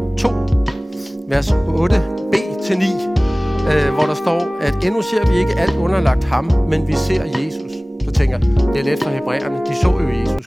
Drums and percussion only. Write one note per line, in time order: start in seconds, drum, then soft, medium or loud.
0.25 closed hi-hat medium
0.48 closed hi-hat medium
0.52 kick medium
0.66 cross-stick loud
0.66 closed hi-hat medium
0.93 closed hi-hat soft
1.06 closed hi-hat medium
1.33 closed hi-hat soft
1.48 kick medium
1.48 closed hi-hat medium
1.77 closed hi-hat soft
1.90 kick medium
1.90 closed hi-hat medium
2.18 closed hi-hat soft
2.33 cross-stick loud
2.33 closed hi-hat medium
2.59 closed hi-hat soft
2.74 closed hi-hat medium
2.99 closed hi-hat medium
3.16 kick loud
3.16 closed hi-hat medium
3.16 crash loud
3.59 closed hi-hat medium
3.81 closed hi-hat medium
4.00 cross-stick loud
4.00 closed hi-hat medium
4.26 closed hi-hat soft
4.40 closed hi-hat medium
4.67 closed hi-hat soft
4.82 closed hi-hat loud
5.11 closed hi-hat soft
5.24 kick medium
5.24 closed hi-hat medium
5.51 closed hi-hat soft
5.67 cross-stick loud
5.67 closed hi-hat medium
6.07 kick medium
6.07 closed hi-hat medium
6.33 closed hi-hat soft
6.50 kick loud
6.50 closed hi-hat medium
6.92 closed hi-hat medium
7.15 closed hi-hat medium
7.33 cross-stick loud
7.33 closed hi-hat medium
7.60 closed hi-hat soft
7.73 closed hi-hat medium
8.00 closed hi-hat soft
8.15 kick medium
8.15 closed hi-hat loud
8.42 kick medium
8.42 closed hi-hat soft
8.57 kick medium
8.57 closed hi-hat medium
8.84 closed hi-hat soft
9.00 cross-stick loud
9.00 closed hi-hat medium
9.40 closed hi-hat medium
9.65 closed hi-hat medium
9.83 kick loud
9.83 closed hi-hat medium
10.25 closed hi-hat medium